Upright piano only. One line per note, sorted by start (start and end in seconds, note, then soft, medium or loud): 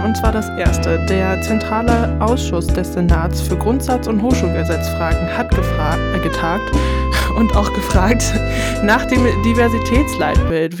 0.00 0.16 E4 soft
0.00 0.16 G4 soft
0.00 0.16 A4 medium
0.25 0.56 F4 medium
0.25 0.56 G4 soft
0.25 0.56 A4 medium
0.67 0.97 D4 medium
0.67 0.97 G#4 medium
0.67 0.97 B4 medium
1.07 1.37 D4 soft
1.07 1.37 G#4 soft
1.07 1.37 D5 medium
1.47 1.77 D4 soft
1.47 1.77 G#4 soft
1.47 1.77 B4 medium
1.88 2.18 D4 medium
1.88 2.18 G#4 medium
1.88 2.18 B4 medium
2.28 2.58 D4 medium
2.28 2.58 G#4 medium
2.28 2.58 D5 medium
2.69 2.99 D4 medium
2.69 2.99 G#4 medium
2.69 2.99 D5 medium
3.10 3.39 D4 medium
3.10 3.39 G#4 medium
3.10 3.39 B4 medium
3.50 3.79 D4 medium
3.50 3.80 G#4 medium
3.50 3.80 B4 medium
3.89 4.19 D4 medium
3.89 4.20 G#4 medium
3.89 4.20 B4 medium
4.30 4.60 D4 medium
4.30 4.60 G#4 soft
4.30 4.60 B4 medium
4.71 5.01 D4 medium
4.71 5.01 G#4 soft
4.71 5.01 D5 medium
5.11 5.41 D4 medium
5.11 5.41 G#4 soft
5.11 5.42 B4 medium
5.51 5.81 C4 medium
5.51 5.81 G4 medium
5.51 5.82 B4 medium
5.92 6.22 C4 medium
5.92 6.22 G4 soft
5.92 6.22 B4 medium
6.32 6.62 C4 medium
6.32 6.62 G4 soft
6.32 6.62 B4 medium
6.71 7.02 C4 medium
6.71 7.02 G4 soft
6.71 7.02 B5 medium
7.12 7.43 C4 medium
7.12 7.43 G4 soft
7.12 7.43 B5 medium
7.53 7.84 C4 medium
7.53 7.84 G4 soft
7.53 7.84 B5 medium
7.93 8.24 C4 medium
7.93 8.24 G4 soft
7.93 8.24 A4 medium
8.34 8.64 C4 medium
8.34 8.64 G4 soft
8.34 8.64 B4 medium
8.75 9.05 C4 soft
8.75 9.05 G4 soft
8.75 9.05 B4 medium
9.16 9.46 C4 medium
9.16 9.46 G4 soft
9.16 9.46 B5 medium
9.56 9.86 C4 medium
9.56 9.86 G4 soft
9.56 9.87 B5 medium
9.96 10.26 C4 medium
9.96 10.26 G4 soft
9.96 10.27 B5 medium
10.36 10.50 D4 medium
10.36 10.50 G#4 medium
10.36 10.50 B4 medium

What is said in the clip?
Und zwar das erste. Der zentrale Ausschuss des Senats für Grundsatz- und Hochschulgesetzfragen hat äh, getagt und auch gefragt nach dem Diversitätsleitbild.